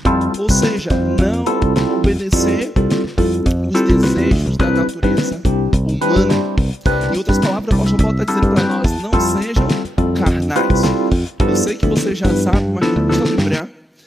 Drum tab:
HH |xxxxxxx-xxxxx-ox|xxxxx-oxx-xxxxox|xxxxxxx-xxxxx-ox|xxxxx-oxx-xxxxox|
SD |----o-o-----o---|----oo------o---|----o-------o---|-o--o-------o---|
BD |o--o--o-o--o--o-|o--o--o-o--o--o-|o--o--o-o--o--o-|o--o--o-o--o--o-|

HH |xxxxxxx-xxxxx-ox|xxxxx-ox--------|
SD |----o--o----o---|----o---o-o-oooo|
BD |o--o--o-o--o--o-|o--o--o-o-------|